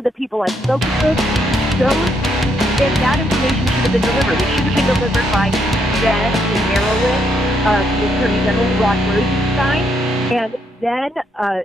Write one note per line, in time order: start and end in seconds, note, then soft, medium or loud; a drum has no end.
0.47 snare medium
0.64 mid tom medium
0.82 0.99 B0 medium
0.82 1.00 B1 loud
0.82 1.00 F#2 loud
0.82 1.00 B2 loud
0.82 6.71 F#3 medium
0.82 5.89 D4 medium
0.82 3.64 B4 medium
0.82 kick loud
0.82 crash medium
1.00 1.17 B0 medium
1.00 1.15 B1 medium
1.00 1.15 F#2 medium
1.00 kick medium
1.17 1.34 C#1 loud
1.17 1.34 C#2 loud
1.17 1.35 G#2 loud
1.17 1.35 C#3 medium
1.17 snare loud
1.17 crash medium
1.34 1.52 B0 medium
1.34 1.52 B1 medium
1.34 1.52 F#2 loud
1.34 1.53 B2 loud
1.34 kick loud
1.52 1.70 D1 loud
1.52 1.70 D2 loud
1.52 1.70 A2 loud
1.52 1.70 D3 loud
1.52 kick loud
1.52 crash medium
1.70 1.87 B0 medium
1.70 1.85 B1 medium
1.70 1.85 F#2 medium
1.70 kick medium
1.87 2.04 F#1 medium
1.87 2.05 F#2 medium
1.87 2.05 C#3 medium
1.87 2.06 F#3 medium
1.87 crash medium
1.91 snare loud
2.06 2.23 B0 medium
2.06 2.20 B1 medium
2.06 2.20 F#2 medium
2.06 kick medium
2.23 2.41 B0 medium
2.23 2.40 B1 loud
2.23 2.40 F#2 loud
2.23 2.41 B2 loud
2.23 kick loud
2.23 crash medium
2.41 2.59 B0 medium
2.41 2.56 B1 medium
2.41 2.56 F#2 medium
2.41 kick medium
2.59 2.76 C#1 loud
2.59 2.76 C#2 medium
2.59 2.77 G#2 loud
2.59 2.77 C#3 loud
2.59 snare loud
2.59 crash medium
2.77 2.94 B0 medium
2.77 2.94 B1 loud
2.77 2.95 F#2 medium
2.77 2.95 B2 loud
2.77 kick loud
2.95 3.12 D1 loud
2.95 3.13 D2 loud
2.95 3.13 A2 loud
2.95 3.13 D3 loud
2.95 kick loud
2.95 crash medium
3.14 3.29 B0 medium
3.14 3.28 B1 medium
3.14 3.28 F#2 medium
3.14 kick medium
3.30 3.47 F#1 loud
3.30 3.49 F#2 medium
3.30 3.50 C#3 medium
3.30 snare loud
3.30 crash medium
3.34 3.50 F#3 loud
3.49 3.66 B0 medium
3.49 3.64 B1 medium
3.49 3.64 F#2 medium
3.49 kick loud
3.65 3.84 B0 loud
3.65 3.85 B1 loud
3.65 3.85 F#2 loud
3.65 5.90 A4 loud
3.65 kick loud
3.65 crash medium
3.69 3.86 B2 loud
3.85 4.02 B0 loud
3.85 4.00 B1 medium
3.85 4.00 F#2 medium
3.85 kick medium
4.02 4.20 C#1 medium
4.02 4.20 C#2 medium
4.02 4.21 G#2 medium
4.02 4.21 C#3 loud
4.02 snare loud
4.02 crash medium
4.21 4.38 B0 medium
4.21 4.39 B1 medium
4.21 4.40 F#2 loud
4.21 4.40 B2 loud
4.21 kick loud
4.40 4.57 D1 loud
4.40 4.57 D2 loud
4.40 4.58 A2 loud
4.40 4.58 D3 loud
4.40 kick loud
4.40 crash medium
4.58 4.75 B0 medium
4.58 4.73 B1 medium
4.58 4.74 F#2 medium
4.58 kick medium
4.77 4.95 F#1 loud
4.77 4.95 F#2 medium
4.77 4.96 C#3 medium
4.77 4.96 F#3 loud
4.77 snare loud
4.77 crash medium
4.96 5.13 B0 medium
4.96 5.11 B1 medium
4.96 5.11 F#2 medium
4.96 kick loud
5.14 5.33 B0 medium
5.14 5.33 B1 loud
5.14 5.34 F#2 loud
5.14 5.34 B2 loud
5.14 kick loud
5.14 crash medium
5.33 5.52 B0 medium
5.33 5.50 B1 medium
5.33 5.50 F#2 medium
5.33 kick medium
5.53 5.72 C#1 medium
5.53 5.72 C#2 medium
5.53 5.72 G#2 loud
5.53 5.73 C#3 loud
5.53 snare loud
5.53 crash medium
5.72 5.92 B0 medium
5.72 5.91 B1 loud
5.72 5.90 F#2 loud
5.72 5.93 B2 loud
5.72 kick loud
5.92 6.32 F#1 loud
5.92 6.32 F#2 medium
5.92 6.33 C#3 loud
5.92 6.33 F#3 loud
5.92 6.33 C#4 medium
5.92 6.33 C#5 medium
5.92 snare medium
6.31 6.54 A2 medium
6.31 6.54 E3 medium
6.31 6.71 D4 medium
6.31 6.72 B4 medium
6.31 snare medium
6.35 6.54 A1 medium
6.35 6.55 A3 loud
6.54 6.75 B0 medium
6.54 6.72 B1 loud
6.54 6.75 F#2 loud
6.54 6.76 B2 loud
6.54 snare medium
6.72 10.23 B1 loud
6.72 10.26 F#2 loud
6.72 9.82 F#3 medium
6.72 9.82 D4 medium
6.72 9.82 B4 medium
6.72 kick loud
6.72 crash loud
6.77 9.86 B0 loud
6.77 10.28 B2 loud